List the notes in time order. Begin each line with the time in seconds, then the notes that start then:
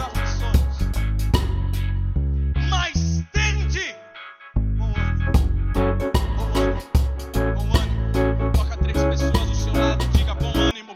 0.14 F#1 C#4 F#4 A4 C#5, closed hi-hat
0.39 C#4 F#4 A4 C#5, closed hi-hat
0.54 kick, closed hi-hat
0.79 F#1, closed hi-hat
0.93 G#1 C#4 F#4 A4 C#5, closed hi-hat
1.19 C#4 F#4 A4 C#5, closed hi-hat
1.34 F#1, kick, cross-stick, closed hi-hat
1.73 C#4 F#4 A4 C#5, closed hi-hat
2.16 C#2
2.54 C#2 C#4 E4 G#4 C#5
2.79 C#4 E4 G#4 C#5
2.95 E2
3.34 C#2 C#4 E4 G#4 C#5
3.60 C#4 E4 G#4 C#5
4.15 C#4 E4 G#4 C#5
4.40 C#4 E4 G#4 C#5
4.56 G#1
4.94 E1 C#4 E4 G#4 C#5
5.20 C#4 E4 G#4 C#5
5.34 F#1, kick, closed hi-hat
5.74 F#1 C#4 F#4 A4 C#5, closed hi-hat
5.99 C#4 F#4 A4 C#5, closed hi-hat
6.14 G#1, kick, cross-stick, closed hi-hat
6.40 closed hi-hat
6.54 C#4 F#4 A4 C#5, cross-stick, closed hi-hat
6.79 closed hi-hat
6.94 kick, closed hi-hat
7.19 closed hi-hat
7.33 A1 C#4 F#4 A4 C#5, closed hi-hat
7.59 closed hi-hat
7.74 A1, kick, cross-stick, closed hi-hat
8.14 C#4 F#4 A4 C#5, closed hi-hat
8.39 C#4 F#4 A4 C#5
8.54 kick, closed hi-hat
8.81 C#2
8.94 C#2 C#4 E4 G#4 C#5, closed hi-hat
9.20 C#4 E4 G#4 C#5, closed hi-hat
9.34 G#1, kick, cross-stick, closed hi-hat
9.59 closed hi-hat
9.74 B1 C#4 E4 G#4 C#5, closed hi-hat
10.00 cross-stick, closed hi-hat
10.14 kick, closed hi-hat
10.40 C#2, closed hi-hat
10.54 B1 C#4 E4 G#4 C#5, closed hi-hat